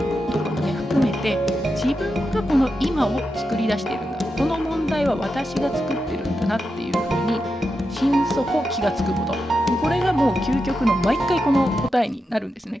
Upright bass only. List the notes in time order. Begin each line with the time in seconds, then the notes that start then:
Already playing: A#1
0.28 F2
0.79 C#2
1.64 G#1
2.15 F#1
3.00 C#2
3.34 C#2
3.51 D#2
4.37 A#1
4.87 F1
5.73 C2
6.07 D#2
6.24 F2
7.10 F2
7.61 A#1
8.47 F2
8.81 F2
8.98 D#2
9.84 A#1
10.35 F1
11.20 C2
11.71 A#1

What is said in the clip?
とかもね含めて自分がこの今を作り出しているんだ。この問題は私が作ってるんだなっていうふうに心底気が付くこと。これがもう究極の毎回この答えになるんですね。